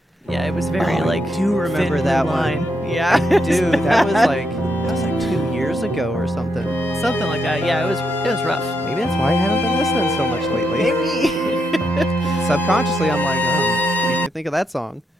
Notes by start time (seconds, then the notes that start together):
0.28 F2 C3 G#4
0.56 C4
0.78 A#2 F4
1.04 C3
1.25 C3 C4
1.53 C3
1.75 F2 G4
1.98 C4
2.22 F4
2.45 C3
2.67 C4 G#4
2.91 C3
3.10 C3
3.14 F2 G4
3.38 C4
3.63 E4
3.86 C3
4.10 C4
4.33 C3
4.57 F2 A#2 G4
4.84 C4
5.09 E4
5.34 C3
5.62 C4
5.90 C3
6.13 F2 C3 G#4
6.65 C4 D#5
7.14 G#4
7.62 C5 F5
8.09 G#4
8.59 C4
9.04 F2 E3 C5 G5
9.51 C4
9.98 A#4
10.42 C5
10.89 A#4
11.36 C4
11.80 F2 F3
12.24 C4 G#5
12.70 G#4
13.13 C5 A#5
13.58 G#4
14.03 C4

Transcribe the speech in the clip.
yeah, it was very Oh, I like. do remember that one. line. Yeah, I do. That was like that was like two years ago or something. something like that. Yeah, it was. It was rough. Maybe that's why I haven't been listening so much lately. Maybe. Subconsciously, I'm like, um, makes me think of that song.